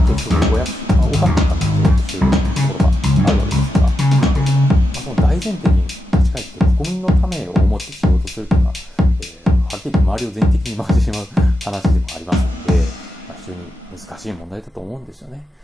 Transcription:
0.06 slap bass C#2, closed hi-hat
0.18 open hi-hat
0.30 slap bass D#2, snare, open hi-hat
0.42 kick, snare, closed hi-hat
0.54 closed hi-hat
0.66 open hi-hat
0.89 slap bass G#1, kick, closed hi-hat
1.02 closed hi-hat
1.13 slap bass G#1, open hi-hat
1.25 slap bass D#2, closed hi-hat
1.37 kick, snare, closed hi-hat
1.50 closed hi-hat
1.61 slap bass G#1, open hi-hat
1.85 slap bass G#2, kick, closed hi-hat
1.98 closed hi-hat
2.09 open hi-hat
2.21 slap bass C2
2.32 kick, snare, closed hi-hat
2.45 slap bass G#2, closed hi-hat
2.56 slap bass C#3, open hi-hat
2.80 kick, closed hi-hat
2.92 muted slap bass stroke, closed hi-hat
3.04 slap bass C#2, open hi-hat
3.16 slap bass G#2, closed hi-hat
3.27 kick, snare, closed hi-hat
3.40 closed hi-hat
3.51 slap bass C#2, open hi-hat
3.75 kick, closed hi-hat
3.87 muted slap bass stroke, closed hi-hat
3.99 slap bass C#3, open hi-hat
4.11 snare, open hi-hat
4.23 slap bass G#2, kick, snare, closed hi-hat
4.35 slap bass C#3, closed hi-hat
4.46 open hi-hat
4.70 kick
4.94 open hi-hat
5.18 kick
5.42 open hi-hat
5.66 kick
5.89 open hi-hat
6.13 kick
6.37 open hi-hat
6.61 kick
6.84 open hi-hat
7.08 kick
7.32 open hi-hat
7.56 kick
7.80 open hi-hat
7.92 open hi-hat
8.03 kick
8.27 open hi-hat
8.51 kick
8.75 open hi-hat
8.99 kick
9.22 open hi-hat
9.46 kick
9.70 open hi-hat
9.94 kick
10.18 open hi-hat
10.42 kick
10.66 open hi-hat
10.89 kick
11.13 open hi-hat
11.37 kick
11.61 open hi-hat
11.73 open hi-hat
11.85 kick
12.09 open hi-hat
12.32 kick, snare
12.68 kick, crash

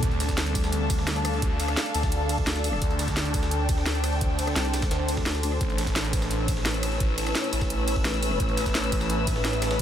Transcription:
Already playing: string section D4 A5, ambient pad A4
0.03 detuned saw bass D2, ambient pad D4 D5, kick, closed hi-hat
0.11 closed hi-hat
0.20 string section A4, snare, closed hi-hat, ride, tambourine
0.29 kick, snare, closed hi-hat, tambourine
0.38 snare, closed hi-hat
0.46 closed hi-hat
0.55 kick, closed hi-hat, ride, tambourine
0.64 snare, tambourine
0.72 closed hi-hat
0.80 string section F5
0.90 kick, closed hi-hat, ride, tambourine
0.99 snare
1.07 snare, closed hi-hat
1.16 cross-stick, closed hi-hat
1.25 cross-stick, closed hi-hat, open hi-hat, ride, tambourine
1.34 closed hi-hat
1.42 detuned saw bass D2, kick, closed hi-hat
1.60 closed hi-hat, ride, tambourine
1.68 cross-stick, closed hi-hat, tambourine
1.77 snare, closed hi-hat
1.86 closed hi-hat
1.94 detuned saw bass D2, closed hi-hat, ride, tambourine
2.03 kick, snare, tambourine
2.12 closed hi-hat, open hi-hat
2.29 closed hi-hat, ride, tambourine
2.38 kick
2.47 wobble bass D2, snare, closed hi-hat
2.56 snare, closed hi-hat
2.64 closed hi-hat, open hi-hat, ride, tambourine
2.73 cross-stick
2.82 detuned saw bass D2, ambient pad C5, kick, closed hi-hat
2.91 closed hi-hat
2.99 snare, closed hi-hat, ride, tambourine
3.08 string section G5, kick, snare, closed hi-hat, tambourine
3.17 snare, closed hi-hat
3.25 closed hi-hat
3.34 kick, closed hi-hat, ride, tambourine
3.43 snare, tambourine
3.51 closed hi-hat
3.69 kick, closed hi-hat, ride, tambourine
3.78 snare
3.86 snare, closed hi-hat
3.95 cross-stick, closed hi-hat
4.04 cross-stick, closed hi-hat, open hi-hat, ride, tambourine
4.13 closed hi-hat
4.21 detuned saw bass D2, kick, closed hi-hat
4.39 closed hi-hat, ride, tambourine
4.47 cross-stick, closed hi-hat, tambourine
4.56 wobble bass C2, snare, closed hi-hat
4.65 closed hi-hat
4.74 snare, closed hi-hat, ride, tambourine
4.82 kick, snare, closed hi-hat, tambourine
4.91 detuned saw bass D2, snare, closed hi-hat
5.08 closed hi-hat, ride, tambourine
5.17 kick, snare
5.26 wobble bass D2, snare, closed hi-hat
5.35 snare, closed hi-hat
5.43 closed hi-hat, open hi-hat, ride, tambourine
5.52 cross-stick
5.61 detuned saw bass A1, ambient pad A3 E4 B4, string section C#4, kick, closed hi-hat
5.70 closed hi-hat
5.78 snare, closed hi-hat, ride, tambourine
5.87 kick, snare, closed hi-hat, tambourine
5.92 string section B4, snare, closed hi-hat
6.04 closed hi-hat
6.13 kick, closed hi-hat, ride, tambourine
6.22 snare, tambourine
6.31 closed hi-hat
6.42 string section E6
6.48 kick, closed hi-hat, ride, tambourine
6.57 snare
6.66 snare, closed hi-hat
6.74 cross-stick, closed hi-hat
6.83 cross-stick, closed hi-hat, open hi-hat, ride, tambourine
6.92 closed hi-hat
7.00 detuned saw bass A1, kick, closed hi-hat
7.18 closed hi-hat, ride, tambourine
7.27 cross-stick, closed hi-hat, tambourine
7.35 snare, closed hi-hat
7.44 closed hi-hat
7.53 detuned saw bass A1, closed hi-hat, ride, tambourine
7.61 kick, snare, tambourine
7.70 closed hi-hat, open hi-hat
7.88 closed hi-hat, ride, tambourine
7.96 kick
8.05 wobble bass A1, snare, closed hi-hat
8.14 snare, closed hi-hat
8.23 closed hi-hat, open hi-hat, ride, tambourine
8.31 cross-stick
8.40 detuned saw bass A1, ambient pad D#4, kick, closed hi-hat
8.49 closed hi-hat
8.57 snare, closed hi-hat, ride, tambourine
8.66 kick, snare, closed hi-hat, tambourine
8.75 snare, closed hi-hat
8.84 closed hi-hat
8.92 kick, closed hi-hat, ride, tambourine
9.01 snare, tambourine
9.10 closed hi-hat
9.27 kick, closed hi-hat, ride, tambourine
9.36 snare
9.45 snare, closed hi-hat
9.53 cross-stick, closed hi-hat
9.62 cross-stick, snare, closed hi-hat, open hi-hat, ride, tambourine
9.71 snare, closed hi-hat

